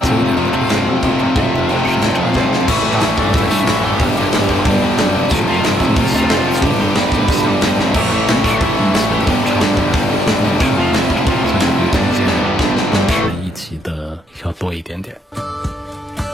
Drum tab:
CC |x-x-x-x-|x-x-x---|x-------|--------|
HH |--------|--------|--o-o-o-|o-o-o-o-|
SD |----o---|----o-oo|--o---o-|--o---o-|
BD |o-----o-|o-----o-|o--oo---|o--oo---|

CC |--------|--------|x-------|--------|
HH |o-o-o-o-|o-o-o-o-|--o-o-o-|o-o-o-o-|
SD |--o---o-|--o---oo|--o---o-|--o---o-|
BD |o--oo---|o--oo---|o--oo---|o--oo---|

CC |--------|-------x|--------|
HH |o-o-o-o-|--------|--------|
SD |--o---o-|o-o-ooo-|--------|
BD |o--oo---|o---o--o|--------|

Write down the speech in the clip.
所以两个车在优惠之后的实际差价也都不大，然后在续航啊，在各个方面。也都区别都很小，综合比较下来的话呢，奔驰 E 级的插混呢会略胜那么一筹，所以会推荐奔驰 E 级的要多一点点。